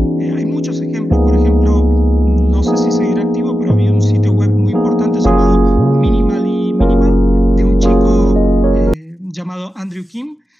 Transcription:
Already playing: E3 B3 C#4 D#4 F#4 G#4
1.10 C#2 F3 A#3 B3 D#4 G#4
2.65 F3 A#3 B3 D#4 G#4
3.70 G#2
4.73 F3 A#3 B3 D#4 G#4
5.24 F#1 F#3 A#3 C#4 F4 G#4
5.77 C#3
6.05 F#1
6.79 F#1 F#3 A#3 C#4 F4 A#4
7.83 F#3 A#3 C#4 F4 G#4
8.36 D#5
8.64 A#4 C#5
8.87 F#4 A#4

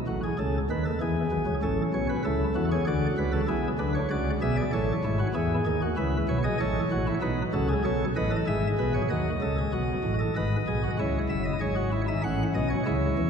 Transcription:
0.07 A1 A2 F#4
0.23 G#4
0.39 C#2 C#3 A4
0.70 D#2 D#3 B4
0.85 A4
1.01 E2 E3 G#4
1.31 B1 B2
1.46 C#2 C#3
1.62 A1 A2 C#4 A4
1.94 B1 B2 C#5
2.09 B4
2.25 C#2 C#3 E4 A4
2.55 E2 E3 F#4
2.71 G#4 C#5
2.87 D2 D3 F#4 D5
3.18 C#2 C#3 B4
3.33 A4
3.48 B1 B2 E4 G#4
3.79 D2 D3 D4 B4
3.95 C#5
4.10 C#2 C#3 F#4 D5
4.41 B1 B2 G#4 E5
4.57 D5
4.73 A1 A2 A4 C#5
5.04 G#1 G#2 E4
5.19 F#4
5.34 E2 E3 E4 G#4
5.66 D#2 D#3 G#4
5.82 F#4
5.97 C#2 C#3 E4 B4
6.28 B1 B2 C#5
6.44 G#4 D#5
6.60 A1 A2 A4 C#5
6.91 A1 A2 F#4
7.07 E4
7.22 B1 B2 D#4 B4
7.53 C#2 C#3 F#4 A4
7.68 G#4
7.84 B1 B2 A4 C#5
8.16 A1 A2 B4 D#5
8.31 A4
8.47 G#1 G#2 G#4 E5
8.79 B1 B2 B4
8.94 C#5
9.10 D#2 D#3 F#4 D#5
9.41 C#2 C#3 A4
9.58 G#4
9.73 B1 B2 F#4
10.04 A1 A2
10.20 A4
10.36 G#1 G#2 B4 D#5
10.67 B1 B2 G#4
10.83 F#4
10.99 C#2 C#3 E4 C#5
11.29 F#1 F#2 E5
11.45 D#5
11.60 G#1 G#2 G#4 C#5
11.76 F#4
11.92 E4
12.08 D#4 E5
12.23 A1 A2 C#4 F#5
12.55 B1 B2 D#5
12.70 C#5
12.86 C#2 C#3 E4 C#5
13.18 E2 E3

